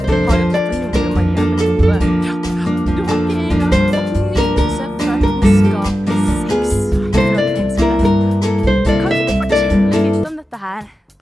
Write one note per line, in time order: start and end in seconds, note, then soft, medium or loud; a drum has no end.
0.00 0.26 C3 medium
0.00 0.10 C5 medium
0.07 0.27 F2 medium
0.07 0.89 A#3 medium
0.07 0.90 D4 medium
0.07 0.90 A4 medium
0.07 kick medium
0.07 closed hi-hat soft
0.12 0.30 C5 medium
0.29 0.48 F2 medium
0.29 1.12 F3 medium
0.29 0.51 C5 medium
0.29 kick medium
0.29 cross-stick medium
0.29 closed hi-hat soft
0.51 0.92 D5 medium
0.51 closed hi-hat soft
0.72 1.11 F2 medium
0.72 closed hi-hat soft
0.93 1.33 A#3 medium
0.93 1.33 D4 medium
0.93 1.60 A#4 medium
0.93 kick medium
0.93 cross-stick medium
0.93 closed hi-hat soft
1.15 1.75 F2 loud
1.15 1.98 F3 soft
1.15 kick soft
1.15 closed hi-hat soft
1.37 1.97 A#3 medium
1.37 1.97 D4 medium
1.37 1.97 A4 medium
1.37 closed hi-hat soft
1.57 1.80 A4 medium
1.57 cross-stick medium
1.57 closed hi-hat soft
1.79 1.98 F2 loud
1.79 kick medium
1.79 closed hi-hat soft
1.83 3.26 A#4 medium
2.00 2.20 F2 medium
2.00 2.84 F3 medium
2.00 2.61 A#3 medium
2.00 2.61 D4 medium
2.00 kick medium
2.00 closed hi-hat soft
2.22 closed hi-hat soft
2.43 2.83 F2 medium
2.43 cross-stick medium
2.43 closed hi-hat soft
2.64 3.04 A#3 medium
2.64 3.04 D4 medium
2.64 closed hi-hat soft
2.86 3.46 F2 medium
2.86 3.49 F3 medium
2.86 kick medium
2.86 closed hi-hat soft
3.07 3.47 A#3 soft
3.07 3.47 D4 medium
3.07 3.47 A4 medium
3.07 cross-stick medium
3.07 closed hi-hat soft
3.29 closed hi-hat soft
3.50 3.70 F2 medium
3.50 4.32 F3 medium
3.50 4.32 A#3 medium
3.50 4.33 D4 medium
3.50 kick soft
3.50 closed hi-hat soft
3.71 4.55 G2 medium
3.71 3.91 G2 medium
3.71 3.91 C5 loud
3.71 kick medium
3.71 cross-stick medium
3.71 closed hi-hat soft
3.93 4.32 D5 loud
3.93 closed hi-hat soft
4.14 4.54 G2 medium
4.14 closed hi-hat soft
4.35 4.96 F3 medium
4.35 4.96 A#3 medium
4.35 4.96 D4 medium
4.35 4.57 A#4 medium
4.35 kick medium
4.35 cross-stick medium
4.35 closed hi-hat soft
4.56 5.17 D2 medium
4.56 5.40 D3 medium
4.56 5.22 A#4 medium
4.56 kick medium
4.56 closed hi-hat soft
4.78 closed hi-hat soft
4.99 5.27 F3 soft
4.99 5.27 A#3 soft
4.99 5.27 D4 medium
4.99 cross-stick medium
4.99 closed hi-hat soft
5.21 5.41 G2 medium
5.21 5.44 A#4 medium
5.21 kick medium
5.21 closed hi-hat soft
5.42 6.26 G2 soft
5.42 5.62 G2 loud
5.42 5.85 F3 medium
5.42 5.85 A#3 medium
5.42 5.85 D4 medium
5.42 5.65 A4 medium
5.42 kick medium
5.42 closed hi-hat soft
5.64 6.08 G4 medium
5.64 closed hi-hat soft
5.84 6.25 G2 medium
5.84 cross-stick medium
5.84 closed hi-hat soft
6.06 6.46 F3 medium
6.06 6.46 A#3 medium
6.06 6.47 D4 medium
6.06 6.69 A#4 medium
6.06 closed hi-hat soft
6.27 6.68 D2 medium
6.27 6.69 D3 medium
6.27 kick medium
6.27 closed hi-hat soft
6.49 7.10 B3 medium
6.49 7.10 F4 medium
6.49 7.11 G#4 medium
6.49 cross-stick medium
6.49 closed hi-hat soft
6.70 6.91 G2 medium
6.70 closed hi-hat soft
6.91 7.12 G2 medium
6.91 kick medium
6.91 closed hi-hat soft
7.13 7.34 C2 loud
7.13 7.97 C3 medium
7.13 7.56 A#3 medium
7.13 7.56 E4 medium
7.13 7.57 A4 medium
7.13 kick medium
7.13 cross-stick medium
7.13 closed hi-hat soft
7.17 7.36 C5 medium
7.34 7.81 D5 medium
7.34 closed hi-hat soft
7.55 7.96 C2 medium
7.55 closed hi-hat soft
7.77 8.39 A#3 medium
7.77 8.39 E4 medium
7.77 kick soft
7.77 cross-stick medium
7.77 closed hi-hat soft
7.82 8.02 A#4 medium
7.99 8.60 G2 medium
7.99 8.84 G2 medium
7.99 kick medium
7.99 closed hi-hat soft
8.05 8.67 A#4 medium
8.20 closed hi-hat soft
8.42 8.70 A#3 soft
8.42 8.70 E4 medium
8.42 8.71 A4 medium
8.42 cross-stick medium
8.42 closed hi-hat soft
8.63 8.83 C2 medium
8.63 kick soft
8.63 closed hi-hat soft
8.67 8.85 C5 medium
8.84 9.05 C2 medium
8.84 9.69 C3 soft
8.84 9.28 A#3 medium
8.84 9.28 E4 medium
8.84 9.28 A4 medium
8.84 kick medium
8.84 closed hi-hat soft
8.88 9.07 D5 medium
9.06 closed hi-hat soft
9.11 9.52 E5 loud
9.27 9.68 C2 medium
9.27 cross-stick soft
9.27 closed hi-hat soft
9.48 9.89 A#3 medium
9.48 9.89 E4 medium
9.48 9.89 A4 medium
9.48 10.11 D5 medium
9.48 closed hi-hat soft
9.70 10.24 G2 medium
9.70 kick soft
9.70 closed hi-hat soft
9.92 10.24 A#3 medium
9.92 10.24 E4 medium
9.92 10.24 A4 medium
9.92 cross-stick medium
9.92 closed hi-hat soft
10.13 closed hi-hat soft